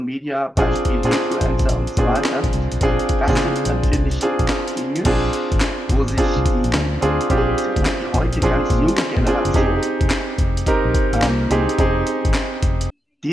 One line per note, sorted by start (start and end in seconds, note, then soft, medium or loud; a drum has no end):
0.57 0.72 A#1 loud
0.57 0.86 C4 medium
0.57 0.87 D4 medium
0.57 0.87 F4 medium
0.57 0.87 G#4 loud
0.57 kick loud
0.57 closed hi-hat medium
0.76 closed hi-hat soft
0.85 muted fingered electric bass stroke soft
0.85 kick medium
0.85 closed hi-hat medium
1.03 1.12 A#2 medium
1.03 1.68 C4 medium
1.03 1.68 D4 medium
1.03 1.68 F4 medium
1.03 1.68 G#4 medium
1.03 closed hi-hat soft
1.12 snare loud
1.12 clap medium
1.12 closed hi-hat medium
1.32 closed hi-hat medium
1.41 1.64 A#1 medium
1.41 kick medium
1.41 closed hi-hat medium
1.59 kick medium
1.59 closed hi-hat medium
1.69 1.85 A#1 medium
1.69 closed hi-hat medium
1.87 closed hi-hat soft
1.97 2.12 A#2 medium
1.97 2.56 C4 medium
1.97 2.56 D4 medium
1.97 2.56 F4 medium
1.97 2.56 G#4 medium
1.97 kick loud
1.97 closed hi-hat medium
2.15 closed hi-hat medium
2.25 snare loud
2.25 clap medium
2.25 closed hi-hat medium
2.44 2.52 A#1 medium
2.44 kick medium
2.44 closed hi-hat medium
2.53 2.69 C2 medium
2.53 closed hi-hat medium
2.72 2.80 B1 medium
2.72 closed hi-hat soft
2.81 2.96 A#1 loud
2.81 3.11 C4 medium
2.81 3.11 D4 medium
2.81 3.11 F4 medium
2.81 3.11 G#4 loud
2.81 kick loud
2.81 closed hi-hat medium
2.99 closed hi-hat soft
3.09 muted fingered electric bass stroke soft
3.09 kick medium
3.09 closed hi-hat medium
3.28 3.36 A#2 medium
3.28 3.92 C4 medium
3.28 3.92 D4 medium
3.28 3.92 F4 medium
3.28 3.92 G#4 medium
3.28 kick medium
3.28 closed hi-hat soft
3.36 snare loud
3.36 clap medium
3.36 closed hi-hat medium
3.56 closed hi-hat medium
3.65 3.89 A#1 medium
3.65 closed hi-hat medium
3.84 kick medium
3.84 closed hi-hat medium
3.93 4.17 C2 medium
3.93 kick medium
3.93 closed hi-hat medium
4.11 closed hi-hat soft
4.21 4.80 C4 medium
4.21 4.80 D4 medium
4.21 4.80 F4 medium
4.21 4.81 G#4 medium
4.21 closed hi-hat medium
4.39 4.48 A#1 medium
4.39 kick medium
4.39 closed hi-hat medium
4.48 snare loud
4.48 clap medium
4.48 closed hi-hat medium
4.68 closed hi-hat medium
4.77 closed hi-hat medium
4.96 closed hi-hat soft
5.05 5.29 A#1 loud
5.05 5.85 C4 medium
5.05 5.85 D4 medium
5.05 5.85 F4 medium
5.05 5.85 G#4 medium
5.05 kick loud
5.05 closed hi-hat medium
5.05 crash medium
5.33 closed hi-hat medium
5.52 5.60 G#1 medium
5.52 kick medium
5.52 closed hi-hat soft
5.61 snare loud
5.61 clap medium
5.61 closed hi-hat medium
5.89 6.13 G#1 medium
5.89 kick loud
5.89 closed hi-hat medium
6.08 closed hi-hat medium
6.17 6.76 C4 medium
6.17 6.76 D4 medium
6.17 6.76 F4 medium
6.17 6.76 G#4 medium
6.17 kick medium
6.17 closed hi-hat medium
6.36 6.44 C2 medium
6.46 kick loud
6.46 closed hi-hat medium
6.64 6.72 A#1 medium
6.64 closed hi-hat medium
6.73 6.97 D2 medium
6.73 snare loud
6.73 clap medium
6.73 closed hi-hat medium
7.01 7.17 D2 medium
7.01 7.24 C4 medium
7.01 7.24 D4 medium
7.01 7.24 F4 medium
7.01 7.24 G#4 medium
7.01 closed hi-hat medium
7.21 closed hi-hat soft
7.30 7.53 A#1 loud
7.30 8.09 C4 medium
7.30 8.09 D4 medium
7.30 8.10 F4 medium
7.30 7.39 G4 medium
7.30 kick loud
7.30 closed hi-hat medium
7.38 8.13 G#4 medium
7.58 closed hi-hat medium
7.76 7.85 D2 medium
7.76 kick medium
7.76 closed hi-hat soft
7.85 snare loud
7.85 clap medium
7.85 closed hi-hat medium
8.14 8.37 A#1 medium
8.14 kick medium
8.14 closed hi-hat medium
8.33 closed hi-hat medium
8.42 8.57 A#1 medium
8.42 9.01 C4 medium
8.42 9.01 D4 medium
8.42 9.01 F4 medium
8.42 9.01 G#4 medium
8.42 kick medium
8.42 closed hi-hat medium
8.70 8.85 A#2 medium
8.70 kick loud
8.70 closed hi-hat medium
8.88 closed hi-hat medium
8.98 snare loud
8.98 clap medium
8.98 closed hi-hat medium
9.17 9.25 A#2 medium
9.17 kick medium
9.26 9.48 C4 medium
9.26 9.48 D4 medium
9.26 9.48 F4 medium
9.26 9.49 G#4 medium
9.26 closed hi-hat medium
9.45 9.53 F#1 medium
9.45 closed hi-hat soft
9.54 9.77 F1 loud
9.54 10.34 C4 medium
9.54 10.34 D#4 medium
9.54 10.34 G4 medium
9.54 10.34 G#4 medium
9.54 kick loud
9.54 closed hi-hat medium
9.83 closed hi-hat medium
10.01 10.09 F1 medium
10.01 kick loud
10.01 closed hi-hat medium
10.10 snare loud
10.10 clap medium
10.10 closed hi-hat medium
10.38 10.62 F1 medium
10.38 kick medium
10.38 closed hi-hat medium
10.57 closed hi-hat medium
10.66 11.25 C4 medium
10.66 11.25 D#4 medium
10.66 11.25 G4 medium
10.66 11.25 A#4 medium
10.66 kick medium
10.66 closed hi-hat medium
10.85 10.93 A#1 medium
10.94 kick loud
10.94 closed hi-hat medium
11.13 11.24 G#1 medium
11.13 closed hi-hat medium
11.22 11.46 C2 medium
11.22 snare loud
11.22 clap medium
11.22 closed hi-hat medium
11.50 11.66 C2 medium
11.50 11.72 C4 medium
11.50 11.73 D#4 medium
11.50 11.73 G4 medium
11.50 11.73 G#4 medium
11.50 closed hi-hat medium
11.69 closed hi-hat soft
11.78 12.02 F1 loud
11.78 12.58 C4 medium
11.78 12.58 D#4 medium
11.78 12.58 G4 medium
11.78 12.58 G#4 loud
11.78 kick loud
11.78 closed hi-hat medium
12.07 closed hi-hat medium
12.25 12.33 G#1 medium
12.25 kick loud
12.25 closed hi-hat soft
12.34 snare loud
12.34 clap medium
12.34 closed hi-hat medium
12.63 12.86 F1 medium
12.63 kick medium
12.63 closed hi-hat medium
12.81 closed hi-hat medium